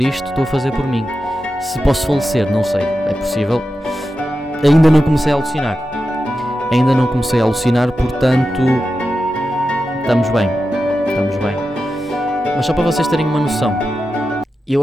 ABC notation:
X:1
M:6/8
L:1/16
Q:3/8=58
K:F#phr
V:1 name="Quena"
f3 a a2 ^a2 f2 e2 | d8 z4 | f3 a a4 f a a2 | b8 z4 |
f2 a2 ^a2 a3 f e2 | d8 z2 f2- | f3 b a2 f3 e f2 |]
V:2 name="Charango"
[^Acf]2 [Acf] [cf] [Acf]2 [Acf] [cf] [Acf]2 [Acf] [cf] | [Bdgb]2 [Bdgb] [Bdb] [GBdgb]2 [Bdgb] [Bdb] [Bdgb]2 [Bdgb] [Bdb] | [Adf]2 [Adf] [df] [Adf]2 [Adf] [df] [Adf]2 [Adf] [df] | [Bdf]2 [Bdf] [df] [Bdf]2 [Bdf] [df] [Bdf]2 [Bdf] [df] |
[^Acf]2 [Acf] [cf] [Acf]2 [Acf] [cf] [Acf]2 [Acf] [cf] | [Bdgb]2 [Bdgb] [Bdb] [GBdgb]2 [Bdgb] [Bdb] [Bdgb]2 [Bdgb] [Bdb] | [Adf]2 [Adf] [df] [Adf]2 [Adf] [df] [Adf]2 [Adf] [df] |]
V:3 name="Nylon-string guitar"
F,,4 [^A,CF]4 z2 [A,CF]2 | G,,4 [B,DG]4 z2 [B,DG]2 | D,4 [A,DF]4 z2 [A,DF]2 | B,,4 [B,DF]4 z2 [B,DF]2 |
F,,2 [^A,CF]2 [A,CF]2 C,2 [A,CF]2 [A,CF]2 | G,,2 [B,DG]2 [B,DG]2 D,2 [B,DG]2 [B,DG]2 | D,2 [A,DF]2 [A,DF]2 A,,2 [A,DF]2 [A,DF]2 |]